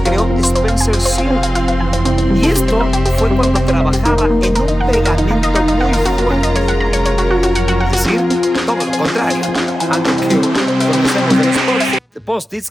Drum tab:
HH |xx-xxx-xxx-xxx-x|xx-xxx-xxx-xxx-x|xx-xxx-xxx-xxx-x|xx-xxx-xxx-xxx-x|
SD |----------------|----------------|----------------|----------------|
BD |----------------|----------------|----------------|----------------|

HH |xxoxxxoxxxoxxxox|xxoxxxoxxxoxxxoo|
SD |o---o---o---o---|o---o---o---o---|
BD |o---o---o---o---|o---o---o---o---|